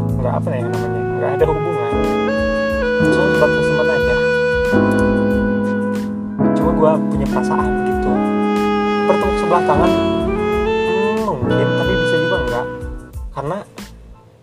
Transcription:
Already playing: grand piano A2 E3 B3 C#4 G#4
0.61 alto saxophone F#4
1.44 alto saxophone G#4
1.92 grand piano A3 C#4 D#4 B4
2.28 alto saxophone C#5
2.82 alto saxophone B4
3.00 grand piano D#2 D#3
3.05 grand piano A3 C#4
3.11 grand piano F#4
4.71 grand piano G#2 G#3 B3 C4
4.75 grand piano E4 F#4
6.39 grand piano C#3 G#3 B3 D#4
6.44 grand piano E4
7.32 alto saxophone F#4
8.07 grand piano G#3 C#4 D#4
8.16 alto saxophone G#4
9.54 alto saxophone F#4
9.73 grand piano F#2 F#3 A3
9.77 grand piano E4 F#4
9.82 alto saxophone E4
10.27 alto saxophone G4
10.36 alto saxophone G#4
10.66 alto saxophone A4
11.41 grand piano B2 F#3 C#4 D#4
11.46 grand piano A4, alto saxophone B4

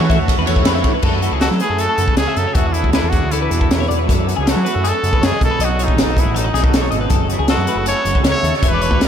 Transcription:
Already playing: clean electric guitar E3 C#4, overdriven electric guitar A3 E4 A4 C#5, trumpet F#4
0.01 picked electric bass E3
0.08 clean electric guitar A3 E5, kick, ride
0.19 picked electric bass E2, clean electric guitar C#5
0.28 clean electric guitar C#4 A4, kick, ride
0.38 picked electric bass E2, clean electric guitar B4
0.46 picked electric bass E2, clean electric guitar E3 C#5, overdriven electric guitar A3 E4 A4 C#5, ride
0.56 kick
0.65 picked electric bass F2, clean electric guitar D3 B4, overdriven electric guitar A3 E4 A4 C#5, snare, ride
0.75 clean electric guitar E5
0.84 clean electric guitar E3 C#5, kick, ride
0.94 clean electric guitar B4
1.02 picked electric bass F#2, clean electric guitar F#3 A3 E4 F#4 A4, kick, crash
1.22 clean electric guitar E4 F#4, closed hi-hat
1.31 picked electric bass C#2, clean electric guitar G#4
1.41 clean electric guitar E4 A4, trumpet F#4, snare, closed hi-hat
1.51 picked electric bass F#3, snare
1.60 clean electric guitar A3 E4 B4, trumpet G#4, closed hi-hat
1.70 picked electric bass F#2, clean electric guitar A4
1.78 clean electric guitar F#4 G#4, trumpet A4, closed hi-hat
1.89 clean electric guitar A4
1.98 picked electric bass F#2, clean electric guitar C#3, closed hi-hat
2.08 clean electric guitar B4, kick
2.17 picked electric bass C#2, clean electric guitar G#3 C#5, trumpet G#4, snare, closed hi-hat
2.27 clean electric guitar E5
2.36 picked electric bass F#2, clean electric guitar F#3, trumpet A4, closed hi-hat
2.47 clean electric guitar C#5
2.55 picked electric bass E2, clean electric guitar E3 E5, trumpet F#4, kick, closed hi-hat
2.67 clean electric guitar D5
2.73 clean electric guitar D4 C#5, trumpet E4, closed hi-hat
2.84 picked electric bass D2, kick
2.93 clean electric guitar D4 B4, trumpet E4, snare, closed hi-hat
3.03 picked electric bass E2, clean electric guitar A4
3.09 clean electric guitar A3 D4, trumpet F#4, kick, closed hi-hat
3.15 clean electric guitar G#4
3.23 picked electric bass D2
3.31 clean electric guitar D4 A4, trumpet E4, closed hi-hat
3.42 clean electric guitar B4
3.51 picked electric bass E2, clean electric guitar B2 G#4, closed hi-hat
3.60 clean electric guitar A4, kick
3.71 picked electric bass E2, clean electric guitar D3, snare, closed hi-hat
3.80 clean electric guitar C#5, snare
3.88 picked electric bass E2, clean electric guitar E3 D5, closed hi-hat
3.99 clean electric guitar B4
4.06 picked electric bass F#2, clean electric guitar F#3 A4, kick, closed hi-hat
4.27 clean electric guitar E4 F#4, closed hi-hat
4.37 picked electric bass C#2, clean electric guitar G#4
4.41 trumpet G#4
4.46 clean electric guitar E4 A4, trumpet F#4, snare, closed hi-hat
4.57 picked electric bass F#3
4.64 clean electric guitar A3 E4 B4, closed hi-hat
4.75 picked electric bass F#2, clean electric guitar A4
4.84 clean electric guitar F#4 G#4, trumpet A4, closed hi-hat
4.95 clean electric guitar A4
5.03 picked electric bass F#2, clean electric guitar C#3, closed hi-hat
5.13 clean electric guitar B4, kick
5.22 picked electric bass F#2, clean electric guitar F#4 C#5, trumpet G#4, snare, closed hi-hat
5.32 clean electric guitar D#5
5.41 picked electric bass B1, clean electric guitar B2, trumpet A4, kick, closed hi-hat
5.51 clean electric guitar B4
5.59 picked electric bass B1, clean electric guitar D#4 D#5, closed hi-hat
5.65 trumpet F#4
5.70 clean electric guitar D#5
5.79 clean electric guitar F#4 C#5, closed hi-hat
5.84 trumpet D#4
5.88 picked electric bass A1, kick
5.97 clean electric guitar B3 D#4 B4, snare, closed hi-hat
6.02 trumpet D#4
6.06 picked electric bass B1, clean electric guitar A4
6.17 clean electric guitar D#4 G#4, trumpet E4, kick, closed hi-hat
6.25 picked electric bass A1
6.35 clean electric guitar F#3 A4, trumpet D#4, closed hi-hat
6.44 clean electric guitar B4
6.53 picked electric bass B1, clean electric guitar E4 G#4, snare, closed hi-hat
6.63 clean electric guitar F#4 A4, kick
6.72 picked electric bass B1, clean electric guitar A4, snare, closed hi-hat
6.82 clean electric guitar C#5
6.91 picked electric bass G#1, clean electric guitar B2 D#5, closed hi-hat
7.01 clean electric guitar B4
7.09 picked electric bass F#1, clean electric guitar F#3 A4, kick, closed hi-hat
7.29 clean electric guitar E4 F#4, closed hi-hat
7.39 picked electric bass C#2, clean electric guitar G#4
7.48 clean electric guitar E4 A4, trumpet F#4, snare, closed hi-hat
7.57 picked electric bass F#2
7.67 clean electric guitar A3 E4 B4, closed hi-hat
7.75 picked electric bass F#1, clean electric guitar A4
7.86 clean electric guitar G#4 A4, trumpet C#5, closed hi-hat
7.96 clean electric guitar A4
8.05 picked electric bass F#1, clean electric guitar C#3, closed hi-hat
8.15 clean electric guitar B4, kick
8.24 picked electric bass C#2, clean electric guitar F#4 C#5, snare, closed hi-hat
8.31 trumpet C#5, clean electric guitar E5
8.43 picked electric bass D#2, clean electric guitar A4, closed hi-hat
8.54 clean electric guitar C#5, trumpet C#5, snare
8.63 picked electric bass E1, clean electric guitar E3 E5, kick, closed hi-hat
8.68 trumpet B4
8.74 clean electric guitar D5
8.82 clean electric guitar D4 C#5, closed hi-hat
8.91 picked electric bass D2, kick
9.01 clean electric guitar E4 B4, snare, closed hi-hat

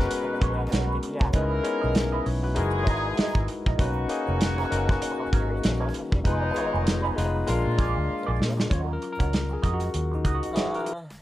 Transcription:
Already playing: tine electric piano G#3 B3 C#4 F#4 A#4, horn section D#4 F#4 B4
0.10 muted clean electric guitar stroke, closed hi-hat
0.41 fingered electric bass A#1, clean electric guitar F#4 B4 C#5, kick, closed hi-hat
0.59 muted clean electric guitar stroke
0.71 fingered electric bass B1, clean electric guitar F#4 B4 C#5, snare, closed hi-hat
1.02 muted clean electric guitar stroke, closed hi-hat
1.20 fingered electric bass C2, clean electric guitar F#4 B4 C#5, kick
1.33 fingered electric bass C#2, tine electric piano G#3 C#4 D#4 E4 B4, horn section A#3 E4 A#4, clean electric guitar E4 B4 D#5, kick, closed hi-hat
1.51 muted clean electric guitar stroke
1.63 tine electric piano G#3 B3 C#4 D#4 E4, muted clean electric guitar stroke, closed hi-hat
1.81 fingered electric bass B1, clean electric guitar E4 B4 D#5
1.95 muted clean electric guitar stroke, snare, closed hi-hat
2.12 clean electric guitar E4 B4 D#5, tine electric piano B4 E5
2.25 fingered electric bass B1, tine electric piano G#4 C#5, muted clean electric guitar stroke, open hi-hat
2.43 tine electric piano F#4 B4, muted clean electric guitar stroke
2.55 fingered electric bass F#1, tine electric piano G#3 D#4 E4 F#4 A#4, horn section G#3 E4 G#4, muted clean electric guitar stroke, closed hi-hat
2.87 fingered electric bass G#1, clean electric guitar E4 A#4 D#5, kick, closed hi-hat
3.05 muted clean electric guitar stroke
3.17 clean electric guitar E4 A#4 D#5, muted fingered electric bass stroke, snare, closed hi-hat
3.35 fingered electric bass G#1, kick
3.48 muted clean electric guitar stroke, closed hi-hat
3.66 fingered electric bass A#1, clean electric guitar E4 A#4 D#5, kick
3.78 fingered electric bass B1, tine electric piano A#3 C#4 D#4 F#4 B4, horn section C#4 D#4 F#4, clean electric guitar D#4 A#4 C#5, kick, closed hi-hat
3.96 muted clean electric guitar stroke
4.08 tine electric piano A#3 C#4 D#4 F#4 G#4, muted clean electric guitar stroke, closed hi-hat
4.27 fingered electric bass F1, clean electric guitar D#4 A#4 C#5
4.40 muted clean electric guitar stroke, snare, closed hi-hat
4.58 clean electric guitar D#4 A#4 C#5
4.70 fingered electric bass F#1, tine electric piano A#3 C#4 D#4 F#4 A#4, muted clean electric guitar stroke, closed hi-hat
4.89 muted clean electric guitar stroke, kick, snare
5.02 muted clean electric guitar stroke, closed hi-hat
5.32 fingered electric bass G#1, clean electric guitar D#4 A#4 C#5, kick, closed hi-hat
5.50 muted clean electric guitar stroke
5.63 fingered electric bass A#1, muted clean electric guitar stroke, snare, closed hi-hat
5.80 clean electric guitar D#4 A#4 C#5
5.94 muted clean electric guitar stroke, closed hi-hat
6.12 fingered electric bass E1, muted clean electric guitar stroke, kick
6.24 fingered electric bass F1, tine electric piano G#3 B3 D#4 F4 B4, horn section G#3 B3 D#4, clean electric guitar D#4 G#4 B4, kick, closed hi-hat
6.42 muted clean electric guitar stroke
6.54 tine electric piano G#3 B3 D#4 F4 C#5, closed hi-hat
6.73 fingered electric bass F1, clean electric guitar D#4 G#4 B4
6.86 muted clean electric guitar stroke, snare, closed hi-hat
7.03 clean electric guitar D#4 G#4 B4
7.16 fingered electric bass F1, tine electric piano G#3 B3 D#4 F4 B4, muted clean electric guitar stroke, closed hi-hat
7.34 muted clean electric guitar stroke
7.47 fingered electric bass A#1, tine electric piano G#3 A#3 D4 F4 A#4, horn section A#3 D4 F4, muted clean electric guitar stroke, closed hi-hat
7.66 fingered electric bass A#2
7.78 fingered electric bass A#1, clean electric guitar F4 G#4 D5, kick, closed hi-hat
7.96 fingered electric bass D2, muted clean electric guitar stroke
8.09 muted clean electric guitar stroke, muted fingered electric bass stroke
8.27 fingered electric bass A#1, clean electric guitar F4 G#4 D5
8.39 fingered electric bass A#2, muted clean electric guitar stroke, snare
8.57 muted clean electric guitar stroke, snare
8.70 fingered electric bass D#2, tine electric piano F#3 C#4 F4 C#5, clean electric guitar D#4 F#4 C#5, kick, closed hi-hat
8.88 muted clean electric guitar stroke
8.93 tine electric piano A#4
9.02 muted clean electric guitar stroke, closed hi-hat
9.13 tine electric piano A#4
9.19 fingered electric bass C#2, clean electric guitar D#4 F#4 C#5, kick, closed hi-hat
9.32 muted clean electric guitar stroke, snare, closed hi-hat
9.49 tine electric piano G#4, muted clean electric guitar stroke
9.62 fingered electric bass F2, clean electric guitar D#4 F#4 D#5, kick, closed hi-hat
9.74 tine electric piano F#4
9.80 muted clean electric guitar stroke, closed hi-hat
9.94 fingered electric bass D#2, muted clean electric guitar stroke, closed hi-hat
10.12 tine electric piano D#4, muted clean electric guitar stroke
10.24 fingered electric bass C#2, clean electric guitar D#4 F#4 D#5, kick, closed hi-hat
10.35 tine electric piano F#4
10.43 muted clean electric guitar stroke, closed hi-hat
10.55 clean electric guitar D#4 F#4 C#5, tine electric piano G#4, snare, closed hi-hat
10.74 tine electric piano A#4, closed hi-hat
10.86 muted clean electric guitar stroke, closed hi-hat

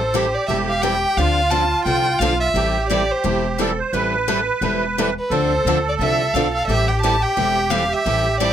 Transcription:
Already playing: upright bass A1, accordion A4, violin C5
0.14 steel-string acoustic guitar E3 G3 C4 E4 A4, accordion G4
0.35 violin D5
0.48 upright bass E1, steel-string acoustic guitar E3 G3 C4 E4 A4, violin E5
0.69 violin F5
0.82 steel-string acoustic guitar E3 G3 C4 E4 A4, violin G5
1.17 upright bass D2, steel-string acoustic guitar D3 F3 C4 D4 A4, accordion F4, violin F5
1.51 steel-string acoustic guitar D3 F3 C4 D4 A4, violin A5
1.85 upright bass C2, steel-string acoustic guitar D3 F3 C4 D4 A4, violin G5
2.19 upright bass B1, steel-string acoustic guitar D3 F3 C4 D4 A4, violin F5
2.40 violin E5
2.54 upright bass A1, steel-string acoustic guitar E3 G3 C4 E4 A4, accordion G4
2.90 steel-string acoustic guitar E3 G3 C4 E4 A4, violin D5
3.11 violin C5
3.24 upright bass E1, steel-string acoustic guitar E3 G3 C4 E4 A4
3.58 steel-string acoustic guitar E3 G3 C4 E4 A4, accordion A4
3.78 accordion C5
3.93 upright bass A1, steel-string acoustic guitar E3 G3 C4 E4 A4, accordion B4
4.28 steel-string acoustic guitar E3 G3 C4 E4 A4
4.61 upright bass E1, steel-string acoustic guitar E3 G3 C4 E4 A4
4.98 steel-string acoustic guitar E3 G3 C4 E4 A4
5.19 violin B4
5.30 upright bass D2, steel-string acoustic guitar D3 F3 C4 D4 A4, accordion A4, violin C5
5.65 upright bass D2, steel-string acoustic guitar D3 F3 C4 D4 A4
5.89 violin D5
5.99 upright bass C2, steel-string acoustic guitar D3 F3 C4 D4 A4, violin E5
6.34 upright bass B1, steel-string acoustic guitar D3 F3 C4 D4 A4, violin F5
6.54 violin F5
6.67 upright bass A1, steel-string acoustic guitar E3 G3 C4 E4 A4, accordion G4, violin E5
6.88 violin G5
7.02 steel-string acoustic guitar E3 G3 C4 E4 A4, violin A5
7.22 violin G5
7.37 upright bass E1, steel-string acoustic guitar E3 G3 C4 E4 A4
7.70 steel-string acoustic guitar E3 G3 C4 E4 A4, violin F5
7.93 violin E5
8.06 upright bass A1, steel-string acoustic guitar E3 G3 C4 E4 A4
8.40 steel-string acoustic guitar E3 G3 C4 E4 A4, violin D5

